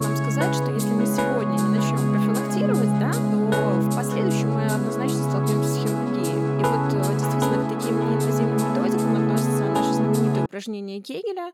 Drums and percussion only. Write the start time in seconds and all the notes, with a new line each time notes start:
0.02 shaker
0.41 shaker
0.79 shaker
1.18 shaker
1.58 shaker
1.97 shaker
2.35 shaker
2.74 shaker
3.13 shaker
3.52 shaker
3.91 shaker
4.30 shaker
4.69 shaker
5.08 shaker
5.47 shaker
5.87 shaker
6.24 shaker
6.64 shaker
7.04 shaker
7.42 shaker
7.82 shaker
8.20 shaker
8.58 shaker
8.98 shaker
9.37 shaker
9.75 shaker
10.14 shaker